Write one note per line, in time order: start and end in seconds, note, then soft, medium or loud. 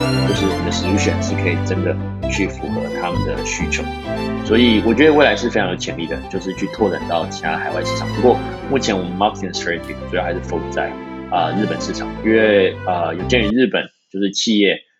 0.00 0.37 C2 medium
0.00 0.37 C3 medium
0.00 0.36 G3 medium
0.00 0.83 D4 medium
0.00 0.38 B4 medium
0.00 0.38 E5 medium
0.00 0.26 F6 loud
0.27 0.38 G6 medium
0.36 0.83 F1 medium
0.36 0.83 F2 medium
0.36 0.81 A3 medium
0.36 0.82 A4 medium
0.36 0.83 F5 medium
0.36 0.49 D6 loud
0.49 0.57 C6 loud
0.72 0.76 B5 medium
0.82 1.30 F#1 medium
0.82 1.29 F#2 medium
0.82 1.28 A3 medium
0.82 1.29 C4 medium
0.82 1.28 A4 medium
0.82 1.29 D5 medium
0.82 0.94 A5 medium
0.95 1.17 F#5 medium
1.18 1.29 E5 medium
1.28 2.01 G1 medium
1.28 2.01 G2 medium
1.28 1.71 B3 medium
1.28 1.71 D4 medium
1.28 2.02 G4 medium
1.28 2.01 B4 medium
1.28 1.76 D5 medium
1.75 1.83 E4 medium
2.00 2.08 D4 medium
2.22 2.59 C2 medium
2.22 2.59 C3 medium
2.22 2.34 E4 medium
2.22 2.27 E5 medium
2.34 2.44 A4 medium
2.34 2.42 A5 medium
2.46 2.63 C4 medium
2.46 2.63 G4 medium
2.57 2.63 G4 medium
2.57 2.68 G5 medium
2.67 3.04 A1 medium
2.67 3.04 A2 medium
2.67 2.80 A4 medium
2.67 2.79 A5 medium
2.79 3.03 B4 medium
2.79 3.02 B5 medium
2.92 3.08 C4 medium
2.92 3.08 F4 medium
3.03 3.14 C5 medium
3.03 3.14 C6 medium
3.14 3.49 G1 medium
3.14 3.49 G2 medium
3.14 3.36 B4 medium
3.14 3.22 B5 medium
3.35 3.53 B3 medium
3.35 3.53 G4 medium
3.35 3.57 A4 medium
3.35 3.45 A5 medium
3.58 3.94 D2 medium
3.58 4.03 G4 medium
3.58 4.02 G5 medium
3.81 3.98 B3 medium
3.81 3.98 G4 medium
4.04 4.46 A1 medium
4.04 4.46 A2 medium
4.04 4.46 C4 medium
4.04 4.15 E4 medium
4.04 4.46 G4 medium
4.04 4.15 E5 medium
4.15 4.23 A4 medium
4.15 4.25 A5 medium
4.38 4.49 G4 medium
4.38 4.43 G5 medium
4.48 4.95 F1 medium
4.48 4.95 F2 medium
4.48 4.94 C4 medium
4.48 4.94 D4 medium
4.48 4.82 A4 medium
4.48 4.83 A5 medium
4.85 4.95 A4 medium
4.85 4.91 A5 medium
4.94 5.68 G1 medium
4.94 5.36 G2 medium
4.94 5.67 G3 medium
4.94 5.66 D4 medium
4.94 5.42 B4 medium
4.94 5.41 B5 medium
5.41 5.46 G2 medium
5.54 5.76 C3 medium
5.77 5.88 B2 soft
5.88 5.97 C2 medium
5.88 5.96 C3 soft
5.88 5.96 G3 medium
5.88 5.96 C4 soft
5.88 5.92 E4 medium
5.88 5.93 E5 medium
6.00 6.08 A4 soft
6.00 6.22 A5 medium
6.11 6.19 C2 soft
6.11 6.19 C3 soft
6.11 6.19 G3 soft
6.11 6.19 C4 soft
6.23 6.27 G4 soft
6.23 6.34 G5 soft
6.33 6.43 A1 soft
6.33 6.41 A2 medium
6.33 6.41 F3 soft
6.33 6.41 C4 soft
6.33 6.38 A4 medium
6.33 6.45 A5 medium
6.43 6.66 B4 medium
6.43 6.67 B5 medium
6.56 6.65 A1 soft
6.56 6.64 A2 soft
6.56 6.64 F3 soft
6.56 6.64 C4 soft
6.67 6.78 C5 soft
6.67 6.79 C6 medium
6.78 6.87 G1 medium
6.78 6.86 G2 soft
6.78 6.86 G3 medium
6.78 6.86 B3 medium
6.78 7.00 B4 medium
6.78 7.00 B5 medium
7.00 7.09 G1 medium
7.00 7.08 G2 medium
7.00 7.08 G3 soft
7.00 7.08 B3 medium
7.00 7.08 A4 medium
7.00 7.23 A5 medium
7.22 7.32 G1 medium
7.22 7.30 G2 medium
7.22 7.30 G3 soft
7.22 7.30 B3 soft
7.22 7.67 G4 medium
7.22 7.68 G5 medium
7.44 7.54 G1 medium
7.44 7.52 G2 medium
7.44 7.53 G3 soft
7.44 7.53 B3 soft
7.67 8.56 A1 medium
7.67 8.55 A2 medium
7.67 8.09 F3 medium
7.67 8.09 C4 medium
7.67 7.78 A4 medium
7.67 7.73 A5 medium
7.79 8.01 C5 medium
7.79 8.02 C6 medium
8.01 8.13 B4 medium
8.01 8.14 B5 medium
8.13 8.60 F#3 medium
8.13 8.59 C4 medium
8.13 8.24 A4 medium
8.13 8.25 A5 medium
8.25 8.48 G4 medium
8.25 8.49 G5 medium
8.48 8.53 F#4 soft
8.48 8.61 F#5 medium
8.59 9.32 G1 soft
8.59 9.32 G2 medium
8.59 9.07 E3 medium
8.59 9.06 C4 medium
8.59 9.29 G4 medium
8.59 9.31 G5 medium
9.07 9.33 D3 soft
9.07 9.15 B3 soft
9.54 11.31 C2 soft
9.54 11.31 C3 soft
9.54 9.75 G3 soft
9.54 9.97 E4 soft
9.54 9.63 G4 medium
9.76 9.86 D4 medium
9.76 9.99 D5 medium
10.00 10.33 C4 soft
10.00 10.45 G4 medium
10.00 10.34 C5 medium
10.34 10.45 B3 soft
10.34 10.39 B4 medium
10.45 11.12 A3 soft
10.45 10.89 F4 medium
10.45 11.11 A4 medium
10.90 11.35 E4 medium
11.35 11.77 B1 medium
11.35 11.77 B2 medium
11.35 11.43 G3 medium
11.35 11.79 D4 medium
11.35 11.56 G4 medium
11.57 11.79 D4 medium
11.57 11.80 D5 medium
11.79 12.27 A1 medium
11.79 12.26 A2 medium
11.79 11.91 C4 medium
11.79 12.25 E4 medium
11.79 11.92 C5 medium
11.91 11.99 A3 medium
11.91 12.16 A4 medium
12.15 12.26 B3 soft
12.15 12.27 B4 soft
12.25 12.99 G1 medium
12.25 12.98 G2 soft
12.25 12.71 C4 soft
12.25 12.66 G4 medium
12.25 12.73 C5 medium
12.72 12.94 B4 medium
12.96 13.19 A4 soft
13.18 13.50 C2 medium
13.18 13.50 C3 medium
13.18 13.27 G3 medium
13.18 13.27 G4 medium
13.42 13.50 D4 medium
13.42 13.50 D5 medium